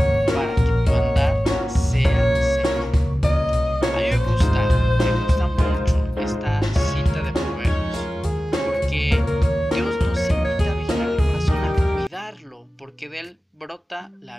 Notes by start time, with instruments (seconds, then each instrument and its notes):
Already playing: upright piano A#3 C#4 F#4 C#5, alto saxophone C#5
0.00 fingered electric bass G#1
0.27 upright piano A#3 C#4 F#4 C#5, clean electric guitar C#4 F#4 A#4 C#5, alto saxophone A#4, snare, closed hi-hat
0.57 fingered electric bass A#1, kick, closed hi-hat
0.86 upright piano A#3 C#4 F#4 D#5, alto saxophone C#5, kick, closed hi-hat
1.16 fingered electric bass G#1, kick, closed hi-hat
1.45 upright piano A#3 C#4 F#4 C#5, clean electric guitar C#4 F#4 A#4 C#5, snare, closed hi-hat
1.75 fingered electric bass F#1, kick, open hi-hat
1.90 fingered electric bass B1, snare
2.04 fingered electric bass A#1, upright piano A#3 C#4 F4 C#5, alto saxophone C#5, kick, closed hi-hat
2.34 fingered electric bass C2, closed hi-hat
2.63 upright piano A#3 C#4 F4 A#4, clean electric guitar C#4 F4 A#4 C#5, snare, closed hi-hat
2.80 snare
2.94 fingered electric bass C#2, kick, snare, closed hi-hat
3.23 upright piano A#3 C#4 F4 C#5, alto saxophone D#5, kick, closed hi-hat
3.52 fingered electric bass C2, closed hi-hat
3.81 upright piano A#3 C#4 F4 C#5, clean electric guitar C#4 F4 A#4 C#5, alto saxophone C#5, snare, closed hi-hat
4.11 fingered electric bass A#1, alto saxophone C5, closed hi-hat
4.26 fingered electric bass A1, snare
4.40 fingered electric bass G#1, upright piano G#3 D#4 F4 C5, kick, closed hi-hat
4.70 fingered electric bass A#1, horn section G#3 F4 C5, kick, closed hi-hat
4.99 upright piano G#3 D#4 F4 C5, clean electric guitar G#3 D#4 F4 C5, snare, closed hi-hat
5.15 snare
5.29 fingered electric bass C2, kick, closed hi-hat
5.57 upright piano G#3 D#4 F4 A#4, horn section G#3 F4 C5, kick, closed hi-hat
5.64 upright piano C5
5.87 fingered electric bass A#1, kick, closed hi-hat
6.17 upright piano G#3 D#4 F4 C5, clean electric guitar G#3 D#4 F4 C5
6.32 muted fingered electric bass stroke
6.47 fingered electric bass G#1
6.62 snare
6.75 fingered electric bass C#2, upright piano G#3 F4 C#5, horn section C#4 C#5, kick, crash
7.05 fingered electric bass D#2, horn section A#3 A#4, kick, closed hi-hat
7.34 upright piano G#3 F4 C#5, horn section G#3 G#4, clean electric guitar C#4 F4 G#4 C#5, snare, closed hi-hat
7.63 fingered electric bass F2, upright piano G#3 F4 C#5, horn section C#4 C#5, alto saxophone D#4, kick, snare, closed hi-hat
7.93 upright piano G#3 F4 A#4, alto saxophone F4, closed hi-hat
8.23 fingered electric bass D#2, alto saxophone G#4, closed hi-hat
8.52 upright piano G#3 F4 C5, clean electric guitar C#4 F4 G#4 C#5, alto saxophone C#5, snare, closed hi-hat
8.82 fingered electric bass C#2, closed hi-hat
8.97 fingered electric bass D2
9.11 upright piano A#3 F4 C5, alto saxophone A#4, kick, closed hi-hat
9.18 upright piano C#5
9.27 alto saxophone A#4, closed hi-hat
9.42 fingered electric bass D#2, alto saxophone C#5, kick, closed hi-hat
9.70 upright piano A#3 F4 C#5, clean electric guitar A#3 C#4 F4 A#4, alto saxophone A#4, snare, closed hi-hat
9.85 alto saxophone A#4
10.00 fingered electric bass F2, upright piano A#3 F4 C5, kick, closed hi-hat
10.16 alto saxophone C#5
10.29 upright piano A#3 F4 C#5, alto saxophone D#5, kick, closed hi-hat
10.44 alto saxophone C#5
10.59 fingered electric bass D#2, alto saxophone G#4, kick, closed hi-hat
10.88 clean electric guitar A#3 C#4 F4 A#4, upright piano A#3 F4 D#5, alto saxophone A#4, snare, closed hi-hat
11.03 alto saxophone A#4
11.18 fingered electric bass C#2, alto saxophone G#4, kick, open hi-hat
11.33 fingered electric bass E2
11.47 fingered electric bass D#2, upright piano G3 D#4 A#4, horn section D#4 D#5, alto saxophone G4, kick, closed hi-hat
11.77 fingered electric bass F2, horn section A#3 A#4, kick, closed hi-hat